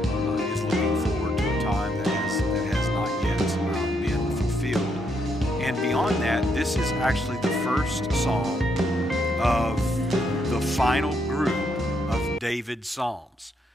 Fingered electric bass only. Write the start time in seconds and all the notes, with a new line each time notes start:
0.04 G#1
0.55 G#1
0.72 D#2
1.06 D#2
1.38 C2
1.72 G#1
2.40 G#1
2.72 A#1
3.23 A#1
3.39 F2
3.73 D#2
4.07 D2
4.41 A#1
4.72 G#1
5.07 C2
5.41 G#1
5.91 G#1
6.08 D#2
6.43 D#2
6.76 B1
7.09 G#1
7.77 G#1
8.10 A#1
8.61 A#1
8.77 F2
9.11 D#2
9.45 D2
9.78 A#1
10.28 G#1
10.44 D2
10.78 D#2
11.79 D2